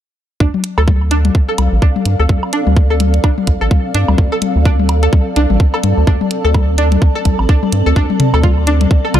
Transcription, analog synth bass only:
0.40 D2
0.78 D2
1.59 C2
1.72 A1
2.06 G2
2.20 D2
2.29 D2
2.67 D2
3.47 C2
3.61 A1
3.95 G2
4.09 D2
4.18 D2
4.56 D2
5.36 C2
5.50 A1
5.84 G2
5.97 D2
6.07 D2
6.45 D2
7.25 C2
7.39 A1
7.73 G2
7.86 D2
7.96 D2
8.34 D2
9.14 C2

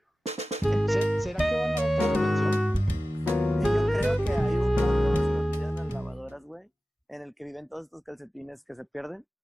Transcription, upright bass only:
0.62 G#1
1.24 muted upright bass stroke
1.38 D#2
2.13 G#2
2.74 G2
2.87 D#2
3.63 G#1
4.00 G1
4.38 B1
5.14 D#2
5.89 B1
6.40 C#2
6.53 A#1

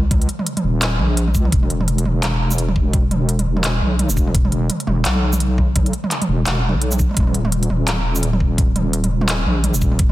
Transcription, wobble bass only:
Already playing: C#2
0.64 D#1
0.99 A#1
1.35 C#2
1.52 E1
2.05 E1
3.46 E1
3.82 B1
4.10 E1
4.87 E1
5.05 B1
6.29 E1
6.46 E1
6.74 B1
7.17 D#1
7.70 D#1
9.11 D#1
9.46 A#1
9.74 D#1

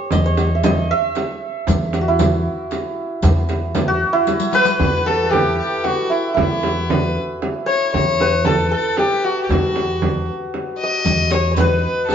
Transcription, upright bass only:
0.13 E2
1.67 E2
3.23 E2
4.80 E2
6.38 E2
7.95 E2
9.49 E2
11.06 E2

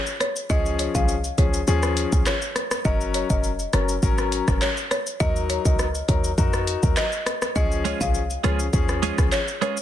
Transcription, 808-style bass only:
0.50 C#2
0.95 C2
1.38 C#2
1.68 D#2
2.13 C#2
2.85 F#1
3.30 F1
3.73 F#1
4.03 G#1
4.48 F#1
5.20 D#2
5.65 C#2
6.09 D#2
6.38 F2
6.83 D#2
7.56 C#2
8.01 C2
8.44 C#2
8.73 D#2
9.18 C#2

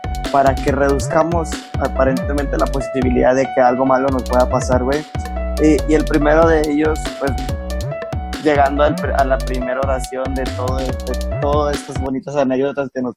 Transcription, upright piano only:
0.04 F#5
0.25 E5
0.47 F#5
0.68 C#5
0.89 D5
1.10 E5
1.32 F#5
1.75 F#5
1.96 E5
2.17 D5
2.38 C#5
2.59 D5
2.80 E5
3.02 F#5
3.45 F#5
3.66 E5
3.86 F#5
4.08 C#5
4.30 D5
4.50 E5
4.72 F#5
5.15 F#5
5.36 E5
5.58 D5
5.79 C#5
6.00 D5
6.21 E5
6.42 F#5
6.85 F#5
7.06 E5
7.28 F#5
7.49 C#5
7.70 D5
7.91 E5
8.12 F#5
8.55 F#5
8.76 E5
8.98 D5
9.19 C#5
9.40 D5
9.61 E5
9.83 F#5
10.25 F#5
10.47 E5
10.67 F#5
10.89 C#5
11.10 D5
11.31 E5
11.53 F#5
11.96 F#5

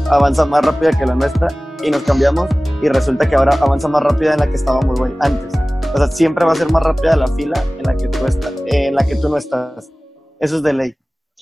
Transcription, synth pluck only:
0.06 D#5
0.64 E5
0.93 G#5
1.22 E5
2.37 D#5
2.95 D#5
3.23 E5
3.53 E5
4.68 D#5
5.25 E5
5.54 F#5
5.83 D#5
6.98 C#5
7.56 C#5
7.85 D#5
8.14 D#5
8.57 C#5
8.86 C#5
9.00 C#5

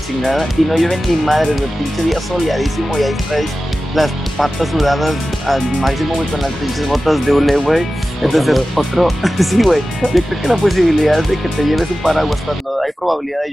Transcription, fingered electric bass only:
Already playing: B1
0.50 F#2
1.04 A1
1.58 G#1
2.12 G#1
2.66 G#1
3.20 G#1
3.45 F#1
4.26 F#1
4.80 C#2
5.33 F#1
5.87 E1
6.95 E1
7.49 A#1
8.03 B1
8.57 B1
9.10 F#2
9.63 A1
10.71 G#1
11.25 G#1
12.05 F#1

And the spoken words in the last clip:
chingada y no llueve ni madre, güey, pinche día soleadísimo y ahí traes las patas sudadas al máximo, güey, con las pinches botas de hule, güey. Entonces, otro, sí, güey. Yo creo que la posibilidad de que te lleves un paraguas cuando hay probabilidad de